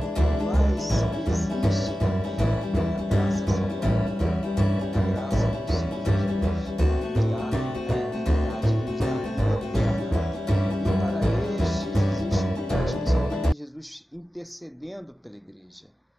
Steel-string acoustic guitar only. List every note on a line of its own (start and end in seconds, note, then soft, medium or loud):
0.01 0.15 E3 soft
0.01 0.15 G#3 medium
0.01 0.15 D4 medium
0.01 0.15 E4 medium
0.15 0.39 E2 medium
0.15 0.39 B2 medium
0.15 0.39 E3 loud
0.15 0.39 G#3 loud
0.15 0.38 D4 loud
0.15 0.38 E4 medium
0.39 0.52 E3 medium
0.39 0.53 G#3 medium
0.39 0.53 D4 medium
0.39 0.53 E4 medium
0.54 0.76 E3 medium
0.54 0.77 G#3 medium
0.54 0.76 D4 medium
0.54 0.76 E4 medium
0.77 0.89 E3 medium
0.77 0.90 G#3 medium
0.77 0.90 D4 medium
0.77 0.90 E4 medium
0.90 1.13 A2 medium
0.90 1.13 E3 medium
0.90 1.13 G3 medium
0.90 1.12 C#4 medium
0.90 1.11 E4 medium
1.12 1.25 G3 soft
1.12 1.25 C#4 medium
1.12 1.26 E4 medium
1.26 1.49 E3 medium
1.26 1.49 G3 medium
1.26 1.50 C#4 medium
1.26 1.49 E4 medium
1.50 1.62 G3 medium
1.50 1.62 C#4 medium
1.50 1.63 E4 medium
1.63 1.86 A2 medium
1.63 1.86 E3 medium
1.63 1.86 G3 medium
1.63 1.86 C#4 medium
1.63 1.85 E4 loud
1.86 1.99 G3 medium
1.86 2.00 C#4 medium
1.86 2.00 E4 medium
2.00 2.23 E3 medium
2.00 2.23 G3 medium
2.00 2.23 C#4 medium
2.00 2.23 E4 medium
2.24 2.38 G3 soft
2.24 2.37 C#4 medium
2.24 2.37 E4 medium
2.39 2.61 A2 medium
2.39 2.61 E3 medium
2.39 2.61 G3 medium
2.39 2.61 C#4 medium
2.39 2.60 E4 loud
2.61 2.74 G3 soft
2.61 2.75 C#4 medium
2.61 2.74 E4 medium
2.75 2.97 E3 medium
2.75 2.98 G3 medium
2.75 2.97 C#4 medium
2.75 2.96 E4 medium
2.98 3.10 G3 soft
2.98 3.10 C#4 soft
2.98 3.11 E4 medium
3.11 3.34 A2 medium
3.11 3.34 E3 medium
3.11 3.34 G3 loud
3.11 3.33 C#4 loud
3.11 3.32 E4 loud
3.33 3.46 G3 medium
3.33 3.47 C#4 medium
3.33 3.47 E4 medium
3.47 3.70 E3 medium
3.47 3.70 G3 medium
3.47 3.69 C#4 medium
3.47 3.68 E4 medium
3.70 3.81 G3 soft
3.70 3.82 C#4 medium
3.70 3.82 E4 medium
3.82 4.06 A2 medium
3.82 4.06 E3 medium
3.82 4.06 G3 medium
3.82 4.06 C#4 loud
3.82 4.05 E4 medium
4.07 4.19 G3 soft
4.07 4.19 C#4 medium
4.07 4.20 E4 medium
4.19 4.43 E3 medium
4.19 4.44 G3 medium
4.19 4.43 C#4 medium
4.19 4.42 E4 medium
4.43 4.56 G3 soft
4.43 4.56 C#4 medium
4.43 4.57 E4 medium
4.57 4.80 A2 medium
4.57 4.80 E3 medium
4.57 4.80 G3 medium
4.57 4.80 C#4 loud
4.57 4.78 E4 loud
4.79 4.92 G3 medium
4.79 4.93 C#4 medium
4.79 4.94 E4 medium
4.93 5.17 E3 medium
4.93 5.16 G3 medium
4.93 5.16 C#4 medium
4.93 5.14 E4 medium
5.16 5.30 G3 soft
5.16 5.30 C#4 medium
5.16 5.30 E4 medium
5.31 5.54 A2 medium
5.31 5.54 E3 medium
5.31 5.53 G3 medium
5.31 5.53 C#4 medium
5.31 5.52 E4 medium
5.53 5.67 G3 soft
5.53 5.68 C#4 soft
5.53 5.67 E4 medium
5.67 5.91 E3 medium
5.67 5.91 G3 medium
5.67 5.91 C#4 medium
5.67 5.90 E4 medium
5.91 6.04 G3 soft
5.91 6.05 C#4 medium
5.91 6.05 E4 medium
6.05 6.28 A2 medium
6.05 6.29 E3 medium
6.05 6.28 G3 medium
6.05 6.27 C#4 medium
6.05 6.26 E4 medium
6.28 6.42 G3 medium
6.28 6.42 C#4 medium
6.28 6.42 E4 medium
6.42 6.65 E3 medium
6.42 6.66 G3 medium
6.42 6.65 C#4 medium
6.42 6.64 E4 medium
6.65 6.78 G3 soft
6.65 6.79 C#4 medium
6.65 6.79 E4 medium
6.78 7.02 D3 medium
6.78 7.02 A3 medium
6.78 7.01 C4 loud
6.78 7.00 F#4 loud
7.01 7.15 A3 soft
7.01 7.15 C4 soft
7.01 7.15 F#4 medium
7.15 7.38 D3 medium
7.15 7.39 A3 medium
7.15 7.38 C4 medium
7.15 7.37 F#4 medium
7.38 7.51 A3 medium
7.38 7.52 C4 medium
7.38 7.52 F#4 medium
7.51 7.75 D3 medium
7.51 7.75 A3 medium
7.51 7.74 C4 medium
7.51 7.73 F#4 loud
7.74 7.88 A3 soft
7.74 7.89 C4 medium
7.74 7.89 F#4 medium
7.89 8.12 D3 medium
7.89 8.12 A3 medium
7.89 8.12 C4 medium
7.89 8.11 F#4 medium
8.12 8.25 A3 soft
8.12 8.25 C4 medium
8.12 8.25 F#4 medium
8.26 8.49 D3 medium
8.26 8.49 A3 medium
8.26 8.49 C4 medium
8.26 8.49 F#4 medium
8.50 8.62 A3 soft
8.50 8.62 C4 medium
8.50 8.63 F#4 medium
8.62 8.86 D3 medium
8.62 8.86 A3 medium
8.62 8.86 C4 medium
8.62 8.86 F#4 medium
8.87 9.00 A3 soft
8.87 9.00 C4 medium
8.87 9.00 F#4 medium
9.01 9.24 D3 medium
9.01 9.24 A3 medium
9.01 9.24 C4 loud
9.01 9.23 F#4 loud
9.24 9.37 A3 soft
9.24 9.38 C4 medium
9.24 9.37 F#4 medium
9.37 9.60 D3 medium
9.37 9.61 A3 medium
9.37 9.61 C4 medium
9.37 9.60 F#4 medium
9.61 9.75 A3 soft
9.61 9.75 C4 medium
9.61 9.74 F#4 medium
9.75 9.98 A2 medium
9.75 9.98 E3 medium
9.75 9.98 G3 medium
9.75 9.98 C#4 loud
9.75 9.97 E4 medium
9.98 10.11 G3 soft
9.98 10.12 C#4 soft
9.98 10.11 E4 medium
10.12 10.35 E3 medium
10.12 10.34 G3 medium
10.12 10.33 C#4 medium
10.12 10.32 E4 medium
10.33 10.46 G3 soft
10.33 10.47 C#4 medium
10.33 10.47 E4 medium
10.47 10.71 A2 medium
10.47 10.71 E3 medium
10.47 10.71 G3 medium
10.47 10.70 C#4 medium
10.47 10.69 E4 loud
10.70 10.84 G3 medium
10.70 10.85 C#4 medium
10.70 10.84 E4 medium
10.85 11.08 E3 medium
10.85 11.08 G3 medium
10.85 11.08 C#4 medium
10.85 11.06 E4 medium
11.08 11.21 G3 soft
11.08 11.21 C#4 medium
11.08 11.21 E4 medium
11.22 11.45 A2 medium
11.22 11.45 E3 medium
11.22 11.45 G3 medium
11.22 11.44 C#4 medium
11.22 11.43 E4 medium
11.44 11.57 G3 soft
11.44 11.58 C#4 medium
11.44 11.58 E4 medium
11.58 11.81 E3 medium
11.58 11.82 G3 medium
11.58 11.81 C#4 medium
11.58 11.80 E4 medium
11.81 11.95 G3 medium
11.81 11.95 C#4 soft
11.81 11.95 E4 medium
11.95 12.18 A2 medium
11.95 12.19 E3 medium
11.95 12.19 G3 medium
11.95 12.18 C#4 loud
11.95 12.17 E4 loud
12.18 12.31 G3 medium
12.18 12.31 C#4 medium
12.18 12.32 E4 medium
12.31 12.55 E3 medium
12.31 12.55 G3 medium
12.31 12.55 C#4 medium
12.31 12.54 E4 medium
12.55 12.70 G3 soft
12.55 12.69 C#4 medium
12.55 12.69 E4 medium
12.69 12.92 E2 medium
12.69 12.93 B2 medium
12.69 12.93 E3 medium
12.69 12.92 G#3 loud
12.69 12.92 D4 medium
12.69 12.91 E4 loud
12.92 13.05 E3 soft
12.92 13.06 G#3 medium
12.92 13.06 D4 medium
12.92 13.06 E4 medium
13.06 13.29 E3 medium
13.06 13.30 G#3 medium
13.06 13.30 D4 medium
13.06 13.29 E4 medium
13.30 13.42 E3 soft
13.30 13.43 G#3 medium
13.30 13.43 D4 medium
13.30 13.43 E4 medium
13.44 13.52 E2 medium
13.44 13.52 B2 medium
13.44 13.52 E3 medium
13.44 13.52 G#3 medium
13.44 13.52 D4 medium
13.44 13.52 E4 loud